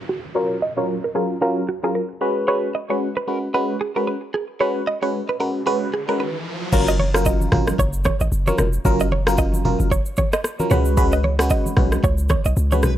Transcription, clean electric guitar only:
0, 0, Header, 1, 2, 480
1, 0, Start_track
1, 0, Key_signature, 6, "major"
1, 0, Tempo, 530973
1, 321, Time_signature, 4, 2, 24, 8
1, 11732, End_track
2, 0, Start_track
2, 0, Title_t, "Clean electric guitar"
2, 0, Program_c, 0, 27
2, 83, Note_on_c, 0, 66, 78
2, 170, Note_off_c, 0, 66, 0
2, 325, Note_on_c, 0, 73, 77
2, 412, Note_off_c, 0, 73, 0
2, 563, Note_on_c, 0, 75, 71
2, 650, Note_off_c, 0, 75, 0
2, 703, Note_on_c, 0, 73, 69
2, 766, Note_off_c, 0, 73, 0
2, 943, Note_on_c, 0, 70, 60
2, 1005, Note_off_c, 0, 70, 0
2, 1045, Note_on_c, 0, 68, 79
2, 1132, Note_off_c, 0, 68, 0
2, 1285, Note_on_c, 0, 70, 80
2, 1372, Note_off_c, 0, 70, 0
2, 1524, Note_on_c, 0, 66, 73
2, 1611, Note_off_c, 0, 66, 0
2, 1664, Note_on_c, 0, 68, 88
2, 1727, Note_off_c, 0, 68, 0
2, 1764, Note_on_c, 0, 70, 78
2, 1915, Note_off_c, 0, 70, 0
2, 2244, Note_on_c, 0, 73, 81
2, 2331, Note_off_c, 0, 73, 0
2, 2484, Note_on_c, 0, 75, 69
2, 2571, Note_off_c, 0, 75, 0
2, 2625, Note_on_c, 0, 73, 71
2, 2687, Note_off_c, 0, 73, 0
2, 2863, Note_on_c, 0, 71, 82
2, 2963, Note_off_c, 0, 71, 0
2, 2963, Note_on_c, 0, 70, 76
2, 3050, Note_off_c, 0, 70, 0
2, 3204, Note_on_c, 0, 71, 80
2, 3291, Note_off_c, 0, 71, 0
2, 3442, Note_on_c, 0, 68, 74
2, 3530, Note_off_c, 0, 68, 0
2, 3582, Note_on_c, 0, 70, 77
2, 3645, Note_off_c, 0, 70, 0
2, 3683, Note_on_c, 0, 71, 77
2, 3770, Note_off_c, 0, 71, 0
2, 3925, Note_on_c, 0, 68, 75
2, 4011, Note_off_c, 0, 68, 0
2, 4163, Note_on_c, 0, 73, 80
2, 4250, Note_off_c, 0, 73, 0
2, 4405, Note_on_c, 0, 75, 76
2, 4492, Note_off_c, 0, 75, 0
2, 4544, Note_on_c, 0, 73, 72
2, 4606, Note_off_c, 0, 73, 0
2, 4784, Note_on_c, 0, 71, 65
2, 4846, Note_off_c, 0, 71, 0
2, 4885, Note_on_c, 0, 70, 77
2, 4972, Note_off_c, 0, 70, 0
2, 5126, Note_on_c, 0, 71, 85
2, 5212, Note_off_c, 0, 71, 0
2, 5366, Note_on_c, 0, 68, 75
2, 5452, Note_off_c, 0, 68, 0
2, 5504, Note_on_c, 0, 70, 85
2, 5566, Note_off_c, 0, 70, 0
2, 5606, Note_on_c, 0, 71, 77
2, 5756, Note_off_c, 0, 71, 0
2, 6224, Note_on_c, 0, 75, 68
2, 6286, Note_off_c, 0, 75, 0
2, 6324, Note_on_c, 0, 73, 85
2, 6411, Note_off_c, 0, 73, 0
2, 6565, Note_on_c, 0, 75, 81
2, 6715, Note_off_c, 0, 75, 0
2, 7046, Note_on_c, 0, 73, 83
2, 7132, Note_off_c, 0, 73, 0
2, 7285, Note_on_c, 0, 73, 77
2, 7371, Note_off_c, 0, 73, 0
2, 7424, Note_on_c, 0, 75, 76
2, 7486, Note_off_c, 0, 75, 0
2, 7662, Note_on_c, 0, 73, 76
2, 7725, Note_off_c, 0, 73, 0
2, 7765, Note_on_c, 0, 70, 80
2, 7852, Note_off_c, 0, 70, 0
2, 8144, Note_on_c, 0, 75, 69
2, 8206, Note_off_c, 0, 75, 0
2, 8245, Note_on_c, 0, 73, 81
2, 8332, Note_off_c, 0, 73, 0
2, 8484, Note_on_c, 0, 75, 82
2, 8634, Note_off_c, 0, 75, 0
2, 8963, Note_on_c, 0, 73, 85
2, 9050, Note_off_c, 0, 73, 0
2, 9205, Note_on_c, 0, 73, 78
2, 9291, Note_off_c, 0, 73, 0
2, 9342, Note_on_c, 0, 75, 79
2, 9405, Note_off_c, 0, 75, 0
2, 9684, Note_on_c, 0, 73, 73
2, 9771, Note_off_c, 0, 73, 0
2, 10062, Note_on_c, 0, 75, 71
2, 10125, Note_off_c, 0, 75, 0
2, 10162, Note_on_c, 0, 73, 83
2, 10250, Note_off_c, 0, 73, 0
2, 10403, Note_on_c, 0, 75, 81
2, 10554, Note_off_c, 0, 75, 0
2, 10884, Note_on_c, 0, 73, 80
2, 10971, Note_off_c, 0, 73, 0
2, 11124, Note_on_c, 0, 73, 78
2, 11211, Note_off_c, 0, 73, 0
2, 11263, Note_on_c, 0, 75, 73
2, 11325, Note_off_c, 0, 75, 0
2, 11502, Note_on_c, 0, 73, 72
2, 11602, Note_off_c, 0, 73, 0
2, 11602, Note_on_c, 0, 71, 83
2, 11689, Note_off_c, 0, 71, 0
2, 11732, End_track
0, 0, End_of_file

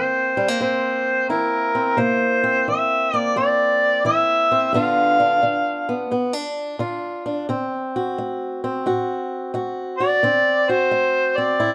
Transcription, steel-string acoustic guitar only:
0, 0, Header, 1, 2, 480
1, 0, Start_track
1, 0, Tempo, 687285
1, 1380, Time_signature, 4, 2, 24, 8
1, 8203, End_track
2, 0, Start_track
2, 0, Title_t, "Steel-string acoustic guitar"
2, 0, Program_c, 0, 25
2, 0, Note_on_c, 0, 52, 58
2, 0, Note_on_c, 0, 58, 56
2, 0, Note_on_c, 0, 60, 55
2, 256, Note_off_c, 0, 58, 0
2, 259, Note_on_c, 0, 55, 57
2, 337, Note_off_c, 0, 55, 0
2, 337, Note_on_c, 0, 58, 44
2, 388, Note_off_c, 0, 52, 0
2, 422, Note_on_c, 0, 43, 57
2, 426, Note_off_c, 0, 60, 0
2, 429, Note_on_c, 0, 60, 58
2, 869, Note_off_c, 0, 43, 0
2, 905, Note_on_c, 0, 52, 58
2, 908, Note_on_c, 0, 64, 62
2, 1213, Note_off_c, 0, 60, 0
2, 1222, Note_on_c, 0, 60, 52
2, 1350, Note_off_c, 0, 52, 0
2, 1362, Note_off_c, 0, 60, 0
2, 1370, Note_off_c, 0, 58, 0
2, 1376, Note_on_c, 0, 48, 69
2, 1381, Note_on_c, 0, 58, 60
2, 1701, Note_on_c, 0, 60, 55
2, 1826, Note_off_c, 0, 48, 0
2, 1871, Note_on_c, 0, 52, 58
2, 2178, Note_off_c, 0, 58, 0
2, 2190, Note_on_c, 0, 58, 57
2, 2313, Note_off_c, 0, 52, 0
2, 2341, Note_off_c, 0, 60, 0
2, 2347, Note_on_c, 0, 43, 60
2, 2351, Note_on_c, 0, 60, 56
2, 2792, Note_off_c, 0, 43, 0
2, 2824, Note_off_c, 0, 64, 0
2, 2827, Note_on_c, 0, 52, 59
2, 2833, Note_on_c, 0, 64, 60
2, 3144, Note_off_c, 0, 60, 0
2, 3154, Note_on_c, 0, 60, 55
2, 3272, Note_off_c, 0, 52, 0
2, 3287, Note_off_c, 0, 58, 0
2, 3288, Note_off_c, 0, 60, 0
2, 3301, Note_on_c, 0, 43, 70
2, 3307, Note_off_c, 0, 64, 0
2, 3312, Note_on_c, 0, 50, 59
2, 3314, Note_on_c, 0, 59, 58
2, 3320, Note_on_c, 0, 62, 58
2, 3325, Note_on_c, 0, 65, 66
2, 3629, Note_off_c, 0, 62, 0
2, 3632, Note_on_c, 0, 62, 55
2, 3749, Note_off_c, 0, 43, 0
2, 3783, Note_off_c, 0, 50, 0
2, 3792, Note_on_c, 0, 50, 63
2, 4104, Note_off_c, 0, 59, 0
2, 4112, Note_on_c, 0, 59, 56
2, 4234, Note_off_c, 0, 50, 0
2, 4261, Note_off_c, 0, 59, 0
2, 4269, Note_off_c, 0, 62, 0
2, 4269, Note_on_c, 0, 43, 61
2, 4272, Note_on_c, 0, 59, 58
2, 4422, Note_off_c, 0, 59, 0
2, 4422, Note_on_c, 0, 62, 47
2, 4713, Note_off_c, 0, 43, 0
2, 4742, Note_off_c, 0, 65, 0
2, 4744, Note_on_c, 0, 50, 60
2, 4750, Note_on_c, 0, 65, 64
2, 5061, Note_off_c, 0, 62, 0
2, 5068, Note_on_c, 0, 62, 54
2, 5191, Note_off_c, 0, 50, 0
2, 5206, Note_off_c, 0, 65, 0
2, 5230, Note_on_c, 0, 50, 72
2, 5232, Note_off_c, 0, 62, 0
2, 5235, Note_on_c, 0, 60, 54
2, 5559, Note_on_c, 0, 66, 61
2, 5674, Note_off_c, 0, 50, 0
2, 5715, Note_on_c, 0, 57, 61
2, 6031, Note_off_c, 0, 60, 0
2, 6033, Note_on_c, 0, 60, 55
2, 6156, Note_off_c, 0, 57, 0
2, 6187, Note_on_c, 0, 45, 57
2, 6189, Note_off_c, 0, 66, 0
2, 6192, Note_on_c, 0, 66, 60
2, 6633, Note_off_c, 0, 45, 0
2, 6659, Note_off_c, 0, 66, 0
2, 6662, Note_on_c, 0, 57, 58
2, 6667, Note_on_c, 0, 66, 58
2, 6978, Note_off_c, 0, 66, 0
2, 6986, Note_on_c, 0, 66, 59
2, 7110, Note_off_c, 0, 57, 0
2, 7126, Note_off_c, 0, 66, 0
2, 7144, Note_on_c, 0, 50, 65
2, 7147, Note_off_c, 0, 60, 0
2, 7150, Note_on_c, 0, 60, 58
2, 7468, Note_on_c, 0, 66, 57
2, 7592, Note_off_c, 0, 50, 0
2, 7622, Note_on_c, 0, 57, 62
2, 7944, Note_off_c, 0, 60, 0
2, 7947, Note_on_c, 0, 60, 55
2, 8071, Note_off_c, 0, 57, 0
2, 8098, Note_off_c, 0, 66, 0
2, 8099, Note_on_c, 0, 45, 55
2, 8101, Note_on_c, 0, 64, 61
2, 8203, Note_off_c, 0, 45, 0
2, 8203, Note_off_c, 0, 60, 0
2, 8203, Note_off_c, 0, 64, 0
2, 8203, End_track
0, 0, End_of_file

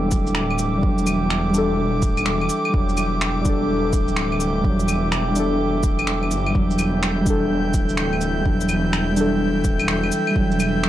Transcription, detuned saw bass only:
0, 0, Header, 1, 2, 480
1, 0, Start_track
1, 0, Key_signature, 1, "minor"
1, 0, Tempo, 476190
1, 839, Time_signature, 4, 2, 24, 8
1, 10969, End_track
2, 0, Start_track
2, 0, Title_t, "Detuned saw bass"
2, 0, Program_c, 0, 39
2, 0, Note_on_c, 0, 28, 96
2, 108, Note_off_c, 0, 28, 0
2, 118, Note_on_c, 0, 26, 103
2, 828, Note_off_c, 0, 26, 0
2, 838, Note_on_c, 0, 28, 95
2, 2028, Note_off_c, 0, 28, 0
2, 2039, Note_on_c, 0, 26, 95
2, 2195, Note_on_c, 0, 28, 90
2, 2211, Note_off_c, 0, 26, 0
2, 2509, Note_off_c, 0, 28, 0
2, 2763, Note_on_c, 0, 28, 95
2, 3950, Note_off_c, 0, 28, 0
2, 3963, Note_on_c, 0, 26, 105
2, 4670, Note_off_c, 0, 26, 0
2, 4683, Note_on_c, 0, 28, 100
2, 5870, Note_off_c, 0, 28, 0
2, 5883, Note_on_c, 0, 26, 95
2, 6041, Note_on_c, 0, 28, 89
2, 6056, Note_off_c, 0, 26, 0
2, 6362, Note_on_c, 0, 31, 83
2, 6377, Note_off_c, 0, 28, 0
2, 6587, Note_off_c, 0, 31, 0
2, 6604, Note_on_c, 0, 28, 96
2, 7791, Note_off_c, 0, 28, 0
2, 7803, Note_on_c, 0, 26, 103
2, 8510, Note_off_c, 0, 26, 0
2, 8524, Note_on_c, 0, 28, 98
2, 9711, Note_off_c, 0, 28, 0
2, 9723, Note_on_c, 0, 26, 97
2, 9876, Note_on_c, 0, 28, 88
2, 9891, Note_off_c, 0, 26, 0
2, 10189, Note_off_c, 0, 28, 0
2, 10442, Note_on_c, 0, 28, 99
2, 10969, Note_off_c, 0, 28, 0
2, 10969, End_track
0, 0, End_of_file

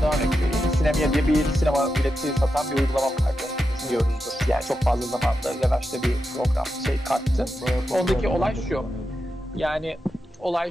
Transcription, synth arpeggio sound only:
0, 0, Header, 1, 2, 480
1, 0, Start_track
1, 0, Tempo, 408163
1, 1823, Time_signature, 4, 2, 24, 8
1, 12521, End_track
2, 0, Start_track
2, 0, Title_t, "Synth arpeggio sound"
2, 0, Program_c, 0, 84
2, 142, Note_on_c, 0, 51, 105
2, 223, Note_off_c, 0, 51, 0
2, 262, Note_on_c, 0, 54, 70
2, 311, Note_off_c, 0, 54, 0
2, 382, Note_on_c, 0, 54, 97
2, 463, Note_off_c, 0, 54, 0
2, 502, Note_on_c, 0, 66, 77
2, 583, Note_off_c, 0, 66, 0
2, 622, Note_on_c, 0, 57, 101
2, 736, Note_off_c, 0, 57, 0
2, 742, Note_on_c, 0, 53, 74
2, 791, Note_off_c, 0, 53, 0
2, 862, Note_on_c, 0, 57, 82
2, 943, Note_off_c, 0, 57, 0
2, 1102, Note_on_c, 0, 54, 82
2, 1183, Note_off_c, 0, 54, 0
2, 1222, Note_on_c, 0, 51, 80
2, 1271, Note_off_c, 0, 51, 0
2, 1342, Note_on_c, 0, 51, 102
2, 1423, Note_off_c, 0, 51, 0
2, 1462, Note_on_c, 0, 53, 75
2, 1568, Note_off_c, 0, 53, 0
2, 1582, Note_on_c, 0, 53, 105
2, 1696, Note_off_c, 0, 53, 0
2, 1702, Note_on_c, 0, 51, 98
2, 1751, Note_off_c, 0, 51, 0
2, 9503, Note_on_c, 0, 53, 97
2, 9726, Note_off_c, 0, 53, 0
2, 12521, End_track
0, 0, End_of_file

